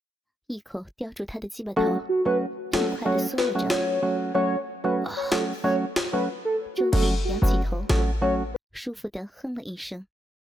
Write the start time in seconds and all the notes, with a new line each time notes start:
1.76 F#3 A3 C#4 F#4 A4
2.09 F#4
2.25 F#3 A3 C#4 F#4 B4
2.73 F#3 A3 C#4 F#4 A4, snare
3.05 F#3 A3 C#4 F#4 C#5
3.38 B4, snare
3.55 F#3 A3 C#4 F#4
3.70 C#5, cross-stick, snare
4.02 F#3 A3 C#4 F#4
4.34 F#3 A3 C#4 F#4 C#5
4.84 F#3 A3 C#4 F#4 B4
5.17 C#5
5.31 F#3 A3 C#4 F#4 A4, snare
5.64 F#3 A3 C#4 F#4 C#5
5.96 snare
6.13 F#3 A3 C#4 F#4 B4
6.45 A4
6.78 F#4
6.92 F#1 F#3 A3 C#4 F#4 A4, crash
7.25 F#4
7.42 F#1 F#3 A3 C#4 F#4 B4
7.89 A1 F#3 A3 C#4 F#4 A4, snare
8.21 F#3 A3 C#4 F#4 C#5